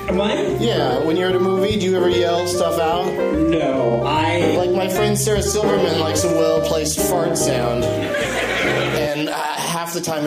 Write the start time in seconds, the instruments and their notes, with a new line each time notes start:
Already playing: alto saxophone G4
0.07 upright bass D2, alto saxophone A4
0.35 alto saxophone D4
0.48 upright bass C2, alto saxophone F4
0.75 grand piano F3 A#3 D#4 G4, alto saxophone A4
0.89 upright bass A#1, alto saxophone A#4
1.17 alto saxophone A4
1.29 upright bass A#2, alto saxophone G4
1.57 alto saxophone D4
1.70 upright bass A2
1.97 grand piano G3 C4 F4 A4
2.11 upright bass G2, alto saxophone A#4
2.38 alto saxophone C5
2.52 upright bass F2, alto saxophone D5
2.77 alto saxophone A#4
2.92 upright bass D#2, alto saxophone G#4
3.18 grand piano G3 C4 F4 A#4, alto saxophone C5, muted upright bass stroke
3.33 upright bass D2, alto saxophone D5
3.60 alto saxophone C5, muted upright bass stroke
3.73 upright bass C2, alto saxophone A#4
4.01 alto saxophone G4
4.14 upright bass G#1, alto saxophone D#4
4.41 grand piano D#3 G#3 D4 G4, alto saxophone C4
4.55 upright bass A#1, alto saxophone D4
4.80 alto saxophone D#4
4.95 upright bass C2, alto saxophone F4
5.36 upright bass D#2
5.47 alto saxophone G4
5.57 alto saxophone G#4
5.63 grand piano D#3 D4 G4 G#4
5.68 alto saxophone B4
5.76 upright bass G2, alto saxophone C5
5.89 alto saxophone D#4
5.97 alto saxophone G4
6.10 alto saxophone C5
6.16 upright bass F2, alto saxophone D5
6.57 upright bass D#2
6.97 upright bass D2, grand piano G#3 D4 D#4 G4
7.39 upright bass C2, grand piano F3 A#3 D#4 G4, alto saxophone D#5
7.80 upright bass G#1, grand piano F3 A#3 D#4 G4
8.07 alto saxophone D5, muted upright bass stroke
8.21 upright bass A#1, alto saxophone C5
8.63 upright bass C2, grand piano D#3 G#3 D4 F4
8.91 alto saxophone A#4
9.03 upright bass D#2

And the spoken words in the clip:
Am I? Yeah, when you're at a movie, do you ever yell stuff out? No, I. Like my friend Sarah Silverman likes a well-placed fart sound, and uh, half the time